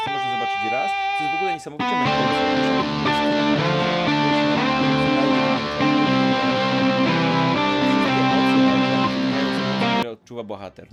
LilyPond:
<<
  \new Staff \with { instrumentName = "Lead electric guitar" } { \time 4/4 \key g \mixolydian \tempo 4 = 120 g'2. r8 <b b'>8 | \key d \minor <c' c''>4. r8 <d' d''>4 <f f'>4 | <d' d''>4 <c' c''>2 r8 <c' c''>8~ | <c' c''>2 <e e'>4 <d' d''>4 |
<c' c''>2 r4. <bes bes'>8 | }
  \new Staff \with { instrumentName = "Distorted electric guitar" } { \clef bass \time 4/4 \key g \mixolydian r1 | \key d \minor <d a d'>8 <d a d'>8 <d a d'>8 <d a d'>8 <d a d'>8 <d a d'>8 <d a d'>8 <d a d'>8 | <d a d'>8 <d a d'>8 <d a d'>8 <d a d'>8 <d a d'>8 <d a d'>8 <d a d'>8 <d a d'>8 | <c g c'>8 <c g c'>8 <c g c'>8 <c g c'>8 <c g c'>8 <c g c'>8 <c g c'>8 <c g c'>8 |
<c g c'>8 <c g c'>8 <c g c'>8 <c g c'>8 <c g c'>8 <c g c'>8 <c g c'>8 <c g c'>8 | }
>>